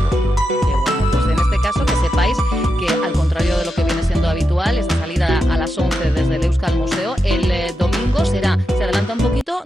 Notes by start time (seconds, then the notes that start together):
0.12 G3 F#4 B4, kick, closed hi-hat
0.25 G1
0.37 B5, closed hi-hat
0.49 G3 F#4 B4
0.62 F#1, kick, closed hi-hat
0.87 G3 F#4 A4 E6, snare, clap, closed hi-hat
1.00 G1
1.12 B1 A3 D4 B4, closed hi-hat
1.25 A1
1.38 B1 D6, kick, closed hi-hat
1.63 closed hi-hat
1.76 D2 A3 D4 B4, kick
1.88 B1 B5, snare, clap, closed hi-hat
2.13 B1 A3 D4 B4, kick, closed hi-hat
2.38 D6, kick, closed hi-hat
2.51 A3 D4 F#4
2.64 A1, kick, closed hi-hat
2.89 A3 D4 B4, snare, clap, closed hi-hat
3.14 D2, open hi-hat
3.39 E1 G3 E4 D5, kick, closed hi-hat, crash
3.65 closed hi-hat
3.77 E2 G3 E4 E5, kick
3.90 snare, clap, closed hi-hat
4.03 E1
4.15 E2 G3 E4 D5, kick, closed hi-hat
4.40 D2, closed hi-hat
4.66 G3 E4 D5, kick, closed hi-hat
4.90 E2, snare, clap, closed hi-hat
5.16 D2, closed hi-hat
5.28 B1 G3 E4 F#4
5.41 C2 B3 E4 C5, kick, closed hi-hat
5.67 closed hi-hat
5.79 C3 B3 E4 C5, kick
5.92 snare, clap, closed hi-hat
6.04 C2
6.17 B2 C3 E4 C5, kick, closed hi-hat
6.42 C2, closed hi-hat
6.67 B2 E4 C5, kick, closed hi-hat
6.92 snare, clap, closed hi-hat
7.18 F#1, closed hi-hat
7.30 B3 E4 C5
7.43 G1 G3 F#4 B4, kick, closed hi-hat
7.69 closed hi-hat
7.81 G2 G3 F#4 B4, kick
7.93 snare, clap, closed hi-hat
8.06 G1
8.18 G2 G3 F#4 B4, kick, closed hi-hat
8.44 F#2, closed hi-hat
8.69 G3 F#4 B4, kick, closed hi-hat
8.94 G2, snare, clap, closed hi-hat
9.19 B1 A3 D4 B4, closed hi-hat
9.32 A1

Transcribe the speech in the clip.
¿no? Qué bueno, pues en este caso que sepáis que al contrario de lo que viene siendo habitual, esa salida a las 11 desde el Euskal Museo, el eh, domingo será, se adelanta un poquito,